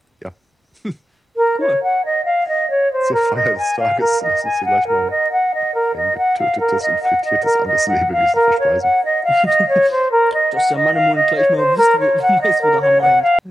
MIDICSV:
0, 0, Header, 1, 2, 480
1, 0, Start_track
1, 0, Key_signature, -5, "minor"
1, 0, Tempo, 966184
1, 676, Time_signature, 4, 2, 24, 8
1, 676, Tempo, 899550
1, 1156, Tempo, 864553
1, 4036, Tempo, 899550
1, 4996, Tempo, 837989
1, 7368, End_track
2, 0, Start_track
2, 0, Title_t, "Flute"
2, 0, Program_c, 0, 73
2, 676, Note_on_c, 0, 70, 69
2, 799, Note_off_c, 0, 70, 0
2, 802, Note_on_c, 0, 73, 56
2, 920, Note_off_c, 0, 73, 0
2, 926, Note_on_c, 0, 78, 53
2, 1040, Note_off_c, 0, 78, 0
2, 1043, Note_on_c, 0, 75, 56
2, 1146, Note_off_c, 0, 75, 0
2, 1149, Note_on_c, 0, 77, 58
2, 1269, Note_off_c, 0, 77, 0
2, 1278, Note_on_c, 0, 75, 53
2, 1393, Note_off_c, 0, 75, 0
2, 1400, Note_on_c, 0, 73, 56
2, 1515, Note_off_c, 0, 73, 0
2, 1525, Note_on_c, 0, 72, 55
2, 1638, Note_off_c, 0, 72, 0
2, 1641, Note_on_c, 0, 70, 69
2, 1757, Note_off_c, 0, 70, 0
2, 1766, Note_on_c, 0, 75, 55
2, 1880, Note_off_c, 0, 75, 0
2, 1887, Note_on_c, 0, 80, 53
2, 2000, Note_off_c, 0, 80, 0
2, 2003, Note_on_c, 0, 77, 55
2, 2118, Note_off_c, 0, 77, 0
2, 2122, Note_on_c, 0, 70, 60
2, 2237, Note_off_c, 0, 70, 0
2, 2246, Note_on_c, 0, 75, 58
2, 2359, Note_off_c, 0, 75, 0
2, 2365, Note_on_c, 0, 80, 56
2, 2477, Note_off_c, 0, 80, 0
2, 2481, Note_on_c, 0, 78, 63
2, 2598, Note_off_c, 0, 78, 0
2, 2605, Note_on_c, 0, 70, 69
2, 2721, Note_off_c, 0, 70, 0
2, 2734, Note_on_c, 0, 75, 52
2, 2846, Note_off_c, 0, 75, 0
2, 2853, Note_on_c, 0, 78, 59
2, 2965, Note_off_c, 0, 78, 0
2, 2977, Note_on_c, 0, 75, 52
2, 3085, Note_off_c, 0, 75, 0
2, 3088, Note_on_c, 0, 70, 60
2, 3203, Note_off_c, 0, 70, 0
2, 3210, Note_on_c, 0, 75, 54
2, 3324, Note_off_c, 0, 75, 0
2, 3327, Note_on_c, 0, 78, 62
2, 3442, Note_off_c, 0, 78, 0
2, 3447, Note_on_c, 0, 77, 62
2, 3560, Note_off_c, 0, 77, 0
2, 3563, Note_on_c, 0, 70, 68
2, 3678, Note_off_c, 0, 70, 0
2, 3686, Note_on_c, 0, 75, 59
2, 3798, Note_off_c, 0, 75, 0
2, 3802, Note_on_c, 0, 78, 57
2, 3916, Note_off_c, 0, 78, 0
2, 3922, Note_on_c, 0, 75, 54
2, 4030, Note_off_c, 0, 75, 0
2, 4033, Note_on_c, 0, 70, 71
2, 4148, Note_off_c, 0, 70, 0
2, 4154, Note_on_c, 0, 75, 60
2, 4264, Note_off_c, 0, 75, 0
2, 4267, Note_on_c, 0, 78, 58
2, 4389, Note_off_c, 0, 78, 0
2, 4393, Note_on_c, 0, 77, 68
2, 4514, Note_off_c, 0, 77, 0
2, 4517, Note_on_c, 0, 70, 72
2, 4640, Note_off_c, 0, 70, 0
2, 4647, Note_on_c, 0, 73, 56
2, 4763, Note_off_c, 0, 73, 0
2, 4767, Note_on_c, 0, 78, 68
2, 4879, Note_off_c, 0, 78, 0
2, 4889, Note_on_c, 0, 75, 59
2, 4988, Note_off_c, 0, 75, 0
2, 4992, Note_on_c, 0, 77, 76
2, 5113, Note_off_c, 0, 77, 0
2, 5118, Note_on_c, 0, 75, 66
2, 5238, Note_off_c, 0, 75, 0
2, 5247, Note_on_c, 0, 73, 66
2, 5364, Note_off_c, 0, 73, 0
2, 5375, Note_on_c, 0, 72, 66
2, 5489, Note_off_c, 0, 72, 0
2, 5492, Note_on_c, 0, 70, 78
2, 5608, Note_off_c, 0, 70, 0
2, 5619, Note_on_c, 0, 75, 61
2, 5731, Note_off_c, 0, 75, 0
2, 5742, Note_on_c, 0, 78, 59
2, 5853, Note_off_c, 0, 78, 0
2, 5860, Note_on_c, 0, 75, 60
2, 5963, Note_off_c, 0, 75, 0
2, 5966, Note_on_c, 0, 77, 81
2, 6085, Note_off_c, 0, 77, 0
2, 6088, Note_on_c, 0, 75, 70
2, 6205, Note_off_c, 0, 75, 0
2, 6207, Note_on_c, 0, 73, 65
2, 6320, Note_off_c, 0, 73, 0
2, 6324, Note_on_c, 0, 72, 71
2, 6439, Note_off_c, 0, 72, 0
2, 6443, Note_on_c, 0, 70, 85
2, 6560, Note_off_c, 0, 70, 0
2, 6570, Note_on_c, 0, 73, 64
2, 6683, Note_off_c, 0, 73, 0
2, 6696, Note_on_c, 0, 78, 75
2, 6805, Note_off_c, 0, 78, 0
2, 6808, Note_on_c, 0, 75, 64
2, 6920, Note_off_c, 0, 75, 0
2, 6923, Note_on_c, 0, 70, 75
2, 7034, Note_off_c, 0, 70, 0
2, 7038, Note_on_c, 0, 73, 75
2, 7149, Note_off_c, 0, 73, 0
2, 7152, Note_on_c, 0, 78, 76
2, 7271, Note_off_c, 0, 78, 0
2, 7273, Note_on_c, 0, 77, 74
2, 7368, Note_off_c, 0, 77, 0
2, 7368, End_track
0, 0, End_of_file